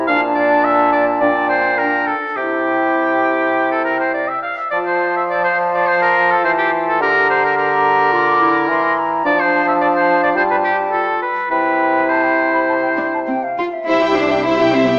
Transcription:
0.00 0.11 E4 soft
0.08 1.18 A#2 medium
0.08 1.21 D4 medium
0.08 0.20 F5 medium
0.08 1.23 A5 medium
0.34 0.66 D5 medium
0.64 0.92 E5 medium
0.92 1.05 D5 medium
1.20 2.07 A#2 soft
1.20 1.62 D4 soft
1.20 1.48 D5 medium
1.20 1.78 G5 soft
1.49 1.79 C5 medium
1.78 2.16 D4 soft
1.78 2.09 A#4 medium
1.78 2.16 G5 soft
2.07 2.38 A4 soft
2.36 4.40 C3 soft
2.36 4.40 E4 soft
2.36 3.70 G4 soft
2.36 4.41 G5 soft
3.71 3.84 A4 soft
3.84 3.99 A#4 soft
4.00 4.13 C5 soft
4.13 4.30 D5 soft
4.28 4.42 E5 soft
4.42 4.57 F5 soft
4.57 4.70 E5 soft
4.71 6.46 F3 soft
4.71 6.97 F4 soft
4.71 4.78 D5 medium
4.71 5.27 A5 soft
4.86 5.15 C5 soft
5.16 5.23 E5 soft
5.30 5.44 D5 soft
5.30 7.03 A5 soft
5.44 5.57 C5 soft
5.74 5.88 D5 medium
5.87 6.01 C5 medium
6.02 6.33 A#4 medium
6.31 6.44 A4 soft
6.44 7.03 E3 soft
6.44 6.51 C5 medium
6.58 6.71 G4 soft
6.88 7.01 A4 soft
7.01 8.71 D3 medium
7.01 8.14 G4 soft
7.01 7.29 A#4 medium
7.01 7.56 A#5 soft
7.30 7.43 C5 medium
7.44 7.57 A#4 soft
7.57 8.94 A#4 medium
7.57 8.12 A#5 soft
8.13 8.42 F4 soft
8.13 8.69 D6 soft
8.41 9.24 E4 soft
8.69 9.24 E3 soft
8.69 9.00 C6 soft
8.99 9.28 A#5 soft
9.25 10.37 F3 medium
9.25 10.37 D4 soft
9.25 9.41 D5 medium
9.25 9.81 A5 soft
9.40 9.67 C5 medium
9.68 9.74 E5 medium
9.81 9.87 D5 medium
9.81 10.35 A5 soft
9.95 10.22 C5 medium
10.23 10.29 D5 medium
10.35 11.21 G3 soft
10.35 10.75 F4 soft
10.35 10.43 C5 medium
10.35 11.21 A5 soft
10.50 10.56 B4 soft
10.64 10.77 G4 medium
10.91 11.29 F4 soft
10.91 11.20 A4 soft
11.22 11.50 B4 soft
11.49 13.54 C3 soft
11.49 13.53 E4 soft
11.49 12.11 B4 medium
11.49 12.01 G5 soft
12.09 13.28 C5 soft
12.09 12.25 A5 soft
12.24 12.54 G5 soft
12.54 12.60 B5 soft
12.69 12.75 A5 soft
12.83 12.89 G5 soft
12.98 13.06 D4 medium
13.14 13.20 A5 soft
13.27 13.35 C4 soft
13.27 13.45 G5 soft
13.43 13.75 F5 soft
13.57 13.65 F4 medium
13.73 13.87 E5 soft
13.86 14.98 C2 soft
13.86 14.00 E4 soft
13.86 14.15 E4 medium
13.86 14.40 G4 soft
13.86 14.00 C5 soft
13.86 14.40 E5 soft
13.86 14.01 E5 soft
14.01 14.15 G4 soft
14.01 14.16 E5 soft
14.01 14.16 G5 soft
14.15 14.44 D4 medium
14.15 14.30 E4 soft
14.15 14.30 C5 soft
14.15 14.31 E5 soft
14.29 14.44 G4 soft
14.29 14.45 E5 soft
14.29 14.45 G5 soft
14.43 14.72 E4 medium
14.43 14.57 E4 soft
14.43 14.98 G4 soft
14.43 14.58 C5 soft
14.43 14.98 E5 soft
14.43 14.58 E5 soft
14.58 14.73 G4 soft
14.58 14.73 E5 soft
14.58 14.74 G5 soft
14.72 14.87 C4 medium
14.72 14.87 E4 soft
14.72 14.88 C5 soft
14.72 14.88 E5 soft
14.86 14.98 B3 medium
14.86 14.98 G4 soft
14.86 14.98 E5 soft
14.86 14.98 G5 soft

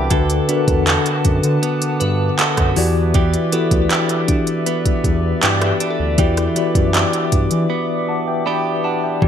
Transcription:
0.00 0.13 C2 medium
0.00 0.10 E3 medium
0.00 0.48 D4 medium
0.00 0.18 G4 medium
0.00 0.44 A4 medium
0.00 0.11 B4 medium
0.00 0.66 D5 medium
0.00 0.29 E5 medium
0.00 0.12 F#5 medium
0.00 0.28 G5 medium
0.00 0.13 A5 medium
0.00 0.13 B5 medium
0.00 0.12 D6 medium
0.00 6.14 D6 medium
0.10 0.40 D2 loud
0.10 0.46 D3 medium
0.10 3.18 D3 medium
0.10 0.46 D4 medium
0.10 0.47 F#4 medium
0.10 0.87 A4 medium
0.10 0.47 A4 medium
0.10 2.74 B4 medium
0.10 0.47 B4 loud
0.10 2.73 F#5 medium
0.10 2.73 A5 medium
0.10 kick loud
0.10 closed hi-hat medium
0.30 closed hi-hat medium
0.48 1.90 D3 medium
0.48 0.86 B3 medium
0.48 1.90 D4 medium
0.48 1.91 F#4 medium
0.48 1.91 A4 medium
0.48 0.56 A#4 medium
0.48 closed hi-hat medium
0.57 1.94 B4 medium
0.68 0.97 E2 medium
0.68 kick loud
0.68 closed hi-hat medium
0.87 1.62 B3 medium
0.87 2.38 F#4 medium
0.87 2.39 A4 medium
0.87 clap loud
0.87 closed hi-hat medium
1.06 closed hi-hat soft
1.25 1.40 F#2 loud
1.25 kick medium
1.25 closed hi-hat medium
1.43 1.59 D3 medium
1.43 closed hi-hat medium
1.63 2.38 B3 medium
1.63 closed hi-hat medium
1.82 closed hi-hat medium
2.00 2.30 G2 medium
2.00 3.10 B4 medium
2.00 closed hi-hat soft
2.39 3.52 B3 medium
2.39 2.85 F#4 medium
2.39 2.85 A4 medium
2.39 clap loud
2.39 closed hi-hat medium
2.57 2.73 F#2 medium
2.57 kick medium
2.57 cross-stick medium
2.57 closed hi-hat soft
2.76 3.36 E2 loud
2.76 3.47 E3 medium
2.76 3.14 E3 medium
2.76 3.47 E4 medium
2.76 3.48 F#4 medium
2.76 3.48 G4 medium
2.76 9.18 B4 medium
2.76 9.18 D5 medium
2.76 3.48 D5 loud
2.76 9.18 E5 medium
2.76 open hi-hat medium
3.14 6.18 E3 medium
3.14 3.91 G4 medium
3.14 kick loud
3.14 closed hi-hat medium
3.34 closed hi-hat soft
3.52 4.94 E3 medium
3.52 3.90 B3 medium
3.52 4.94 E4 medium
3.52 4.94 F#4 medium
3.52 4.95 G4 medium
3.52 5.05 A4 medium
3.52 4.95 B4 medium
3.52 closed hi-hat medium
3.71 3.86 D2 medium
3.71 kick loud
3.71 closed hi-hat medium
3.90 4.66 B3 medium
3.90 5.42 D4 medium
3.90 5.43 G4 medium
3.90 clap loud
3.90 closed hi-hat medium
4.09 closed hi-hat soft
4.28 5.81 D4 medium
4.28 kick medium
4.28 closed hi-hat medium
4.47 closed hi-hat medium
4.66 5.42 B3 medium
4.66 closed hi-hat medium
4.86 kick medium
4.86 closed hi-hat medium
5.04 5.34 E2 medium
5.04 kick medium
5.04 closed hi-hat soft
5.42 5.72 G2 medium
5.42 6.56 B3 medium
5.42 5.80 D4 medium
5.42 6.53 E4 medium
5.42 6.19 G4 medium
5.42 clap loud
5.42 closed hi-hat medium
5.61 cross-stick loud
5.61 closed hi-hat soft
5.67 6.74 G4 medium
5.80 6.94 D4 medium
5.80 closed hi-hat medium
5.90 6.95 A4 medium
6.00 6.20 D2 medium
6.18 6.48 E2 loud
6.18 6.53 E3 medium
6.18 9.22 E3 medium
6.18 6.54 E4 medium
6.18 6.54 F#4 medium
6.18 6.95 G4 medium
6.18 6.54 G4 medium
6.18 6.54 D5 medium
6.18 9.19 D6 medium
6.18 kick loud
6.18 closed hi-hat medium
6.37 cross-stick medium
6.37 closed hi-hat soft
6.56 7.98 E3 medium
6.56 6.94 B3 medium
6.56 7.98 E4 medium
6.56 7.98 F#4 medium
6.56 7.98 G4 medium
6.56 7.99 D5 medium
6.56 closed hi-hat medium
6.75 7.05 F#2 medium
6.75 kick loud
6.75 closed hi-hat medium
6.94 7.69 B3 medium
6.94 8.46 D4 medium
6.94 8.47 G4 medium
6.94 clap loud
6.94 closed hi-hat medium
7.13 closed hi-hat soft
7.32 7.47 G2 loud
7.32 kick medium
7.32 closed hi-hat medium
7.51 7.66 E3 medium
7.51 closed hi-hat medium
7.70 8.45 B3 medium
8.09 8.27 F#5 medium
8.09 8.26 A5 medium
8.28 8.46 E5 medium
8.28 8.45 G5 medium
8.46 9.28 B3 medium
8.46 8.84 D4 medium
8.46 9.28 G4 medium
8.46 8.83 G5 medium
8.46 8.82 B5 medium
8.84 9.28 D4 medium
8.84 9.03 F#5 medium
8.84 9.02 A5 medium
9.04 9.28 E5 medium
9.04 9.28 G5 medium
9.21 9.28 E1 loud
9.21 9.28 E3 medium
9.21 9.28 G3 medium
9.21 9.28 E4 medium
9.21 9.28 F#4 medium
9.21 9.28 G4 medium
9.21 9.28 D5 medium
9.21 9.28 E5 medium
9.21 9.28 F#5 medium
9.21 9.28 D6 medium
9.21 kick loud

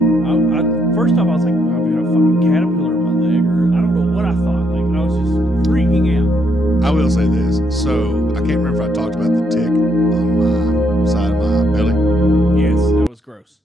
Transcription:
0.00 3.05 C#2 medium
0.00 3.02 F3 medium
0.00 3.05 A#3 medium
0.00 3.05 D#4 medium
0.00 3.04 G#4 medium
0.00 3.05 C5 medium
3.03 9.23 C#2 medium
3.03 13.07 F3 medium
3.25 13.07 G#4 medium
3.50 13.07 A#3 medium
3.58 13.07 D#4 medium
3.99 13.07 C5 medium
9.28 13.07 C#2 medium

